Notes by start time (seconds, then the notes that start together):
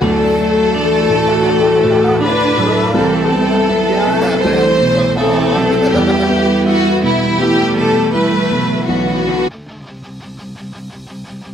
0.01 D2 F#3 A3 D4 F#4 A4
0.21 D5
0.38 A3
0.57 A4
0.74 E3 D4
0.93 D5
1.09 A2 D5
1.29 F#4
1.46 A3 D4
1.65 F#4
1.83 A2 F#4
2.02 F#4
2.20 D3 D4 B4
2.39 D5
2.57 A2 F#3 A4
2.76 D5
2.94 C2 E3 C4 E4 A4
3.14 A5
3.32 G3 B3 A5
3.51 E5
3.69 F#3 B3 E4 A4
3.88 A5
4.06 C3 A5
4.26 C5
4.44 C2 E3 A3 A4 C5
4.62 C5
4.80 B2 C5
4.99 C5
5.17 E3 C4 E4 A4
5.36 A5
5.55 C3 F#3 E5
5.74 A5
5.91 E2 E3 G3 B3 E4 G4
6.11 E5
6.29 B3 E5
6.47 B4
6.66 E4 F#4
6.85 E5
7.03 B2 E4 E5
7.22 G4
7.39 G3 A3 B3 E4 G4
7.60 G4
7.77 B2 G4 A4
7.96 G4
8.13 G3 A3 E4 B4
8.32 E5
8.51 B2 F#3 B4
8.70 E5
8.87 B1 E3 F#3 B3 E4 F#4 B4
9.08 B5
9.27 D3 B3 B5
9.46 F#5